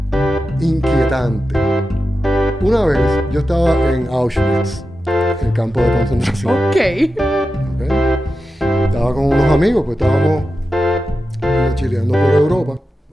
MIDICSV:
0, 0, Header, 1, 3, 480
1, 0, Start_track
1, 0, Key_signature, 0, "major"
1, 0, Tempo, 353149
1, 658, Time_signature, 4, 2, 24, 8
1, 17356, End_track
2, 0, Start_track
2, 0, Title_t, "Transistor combo organ"
2, 0, Program_c, 0, 18
2, 170, Note_on_c, 0, 62, 78
2, 178, Note_on_c, 0, 67, 73
2, 182, Note_on_c, 0, 71, 83
2, 510, Note_off_c, 0, 62, 0
2, 514, Note_off_c, 0, 67, 0
2, 516, Note_off_c, 0, 71, 0
2, 1132, Note_on_c, 0, 64, 81
2, 1137, Note_on_c, 0, 67, 79
2, 1139, Note_on_c, 0, 72, 93
2, 1471, Note_off_c, 0, 64, 0
2, 1473, Note_off_c, 0, 67, 0
2, 1474, Note_off_c, 0, 72, 0
2, 2097, Note_on_c, 0, 64, 82
2, 2103, Note_on_c, 0, 67, 69
2, 2106, Note_on_c, 0, 72, 82
2, 2433, Note_off_c, 0, 64, 0
2, 2436, Note_off_c, 0, 67, 0
2, 2437, Note_off_c, 0, 72, 0
2, 3044, Note_on_c, 0, 62, 78
2, 3052, Note_on_c, 0, 67, 77
2, 3059, Note_on_c, 0, 71, 97
2, 3386, Note_off_c, 0, 62, 0
2, 3390, Note_off_c, 0, 67, 0
2, 3393, Note_off_c, 0, 71, 0
2, 4006, Note_on_c, 0, 62, 80
2, 4010, Note_on_c, 0, 67, 62
2, 4013, Note_on_c, 0, 71, 91
2, 4347, Note_off_c, 0, 62, 0
2, 4349, Note_off_c, 0, 67, 0
2, 4350, Note_off_c, 0, 71, 0
2, 4972, Note_on_c, 0, 64, 79
2, 4976, Note_on_c, 0, 67, 73
2, 4982, Note_on_c, 0, 72, 88
2, 5310, Note_off_c, 0, 64, 0
2, 5312, Note_off_c, 0, 67, 0
2, 5315, Note_off_c, 0, 72, 0
2, 5926, Note_on_c, 0, 64, 72
2, 5932, Note_on_c, 0, 67, 68
2, 5941, Note_on_c, 0, 72, 89
2, 6267, Note_off_c, 0, 64, 0
2, 6270, Note_off_c, 0, 67, 0
2, 6275, Note_off_c, 0, 72, 0
2, 6888, Note_on_c, 0, 65, 86
2, 6895, Note_on_c, 0, 69, 79
2, 6901, Note_on_c, 0, 72, 96
2, 7228, Note_off_c, 0, 65, 0
2, 7232, Note_off_c, 0, 69, 0
2, 7235, Note_off_c, 0, 72, 0
2, 7844, Note_on_c, 0, 65, 75
2, 7851, Note_on_c, 0, 69, 69
2, 7856, Note_on_c, 0, 72, 80
2, 8187, Note_off_c, 0, 65, 0
2, 8190, Note_off_c, 0, 69, 0
2, 8193, Note_off_c, 0, 72, 0
2, 8807, Note_on_c, 0, 62, 89
2, 8810, Note_on_c, 0, 67, 74
2, 8812, Note_on_c, 0, 71, 92
2, 9149, Note_off_c, 0, 62, 0
2, 9150, Note_off_c, 0, 67, 0
2, 9151, Note_off_c, 0, 71, 0
2, 9771, Note_on_c, 0, 62, 74
2, 9777, Note_on_c, 0, 67, 66
2, 9780, Note_on_c, 0, 74, 87
2, 10111, Note_off_c, 0, 62, 0
2, 10114, Note_off_c, 0, 67, 0
2, 10115, Note_off_c, 0, 74, 0
2, 10735, Note_on_c, 0, 64, 84
2, 10738, Note_on_c, 0, 67, 77
2, 10745, Note_on_c, 0, 72, 97
2, 11073, Note_off_c, 0, 64, 0
2, 11075, Note_off_c, 0, 67, 0
2, 11078, Note_off_c, 0, 72, 0
2, 11701, Note_on_c, 0, 64, 73
2, 11703, Note_on_c, 0, 67, 69
2, 11712, Note_on_c, 0, 72, 82
2, 12036, Note_off_c, 0, 64, 0
2, 12037, Note_off_c, 0, 67, 0
2, 12042, Note_off_c, 0, 72, 0
2, 12653, Note_on_c, 0, 64, 80
2, 12660, Note_on_c, 0, 67, 78
2, 12666, Note_on_c, 0, 72, 93
2, 12992, Note_off_c, 0, 64, 0
2, 12996, Note_off_c, 0, 67, 0
2, 12999, Note_off_c, 0, 72, 0
2, 13609, Note_on_c, 0, 64, 72
2, 13614, Note_on_c, 0, 67, 69
2, 13617, Note_on_c, 0, 72, 83
2, 13951, Note_off_c, 0, 64, 0
2, 13953, Note_off_c, 0, 67, 0
2, 13955, Note_off_c, 0, 72, 0
2, 14572, Note_on_c, 0, 65, 88
2, 14577, Note_on_c, 0, 69, 79
2, 14584, Note_on_c, 0, 72, 96
2, 14912, Note_off_c, 0, 65, 0
2, 14914, Note_off_c, 0, 69, 0
2, 14918, Note_off_c, 0, 72, 0
2, 15526, Note_on_c, 0, 65, 81
2, 15534, Note_on_c, 0, 69, 71
2, 15538, Note_on_c, 0, 72, 86
2, 15869, Note_off_c, 0, 65, 0
2, 15873, Note_off_c, 0, 69, 0
2, 15875, Note_off_c, 0, 72, 0
2, 16490, Note_on_c, 0, 62, 84
2, 16496, Note_on_c, 0, 67, 77
2, 16499, Note_on_c, 0, 71, 104
2, 16831, Note_off_c, 0, 62, 0
2, 16834, Note_off_c, 0, 67, 0
2, 16835, Note_off_c, 0, 71, 0
2, 17356, End_track
3, 0, Start_track
3, 0, Title_t, "Upright bass"
3, 0, Program_c, 1, 32
3, 0, Note_on_c, 1, 31, 88
3, 175, Note_on_c, 1, 38, 93
3, 196, Note_off_c, 1, 31, 0
3, 560, Note_off_c, 1, 38, 0
3, 658, Note_on_c, 1, 36, 96
3, 1426, Note_off_c, 1, 36, 0
3, 1620, Note_on_c, 1, 36, 88
3, 2104, Note_on_c, 1, 43, 88
3, 2124, Note_off_c, 1, 36, 0
3, 2485, Note_off_c, 1, 43, 0
3, 2585, Note_on_c, 1, 31, 97
3, 3349, Note_off_c, 1, 31, 0
3, 3540, Note_on_c, 1, 31, 85
3, 4020, Note_on_c, 1, 38, 87
3, 4041, Note_off_c, 1, 31, 0
3, 4402, Note_off_c, 1, 38, 0
3, 4494, Note_on_c, 1, 36, 87
3, 5263, Note_off_c, 1, 36, 0
3, 5458, Note_on_c, 1, 40, 88
3, 5841, Note_off_c, 1, 40, 0
3, 5934, Note_on_c, 1, 43, 94
3, 6319, Note_off_c, 1, 43, 0
3, 6416, Note_on_c, 1, 41, 89
3, 7185, Note_off_c, 1, 41, 0
3, 7372, Note_on_c, 1, 45, 86
3, 7758, Note_off_c, 1, 45, 0
3, 7857, Note_on_c, 1, 36, 91
3, 8241, Note_off_c, 1, 36, 0
3, 8330, Note_on_c, 1, 43, 91
3, 9102, Note_off_c, 1, 43, 0
3, 9292, Note_on_c, 1, 47, 85
3, 9679, Note_off_c, 1, 47, 0
3, 9777, Note_on_c, 1, 38, 89
3, 10162, Note_off_c, 1, 38, 0
3, 10248, Note_on_c, 1, 36, 91
3, 11021, Note_off_c, 1, 36, 0
3, 11221, Note_on_c, 1, 40, 88
3, 11605, Note_off_c, 1, 40, 0
3, 11701, Note_on_c, 1, 43, 95
3, 12084, Note_off_c, 1, 43, 0
3, 12182, Note_on_c, 1, 36, 89
3, 12950, Note_off_c, 1, 36, 0
3, 13141, Note_on_c, 1, 40, 82
3, 13524, Note_off_c, 1, 40, 0
3, 13623, Note_on_c, 1, 43, 84
3, 14006, Note_off_c, 1, 43, 0
3, 14103, Note_on_c, 1, 41, 85
3, 14870, Note_off_c, 1, 41, 0
3, 15058, Note_on_c, 1, 45, 82
3, 15443, Note_off_c, 1, 45, 0
3, 15543, Note_on_c, 1, 36, 86
3, 15926, Note_off_c, 1, 36, 0
3, 16014, Note_on_c, 1, 43, 90
3, 16784, Note_off_c, 1, 43, 0
3, 16981, Note_on_c, 1, 47, 97
3, 17356, Note_off_c, 1, 47, 0
3, 17356, End_track
0, 0, End_of_file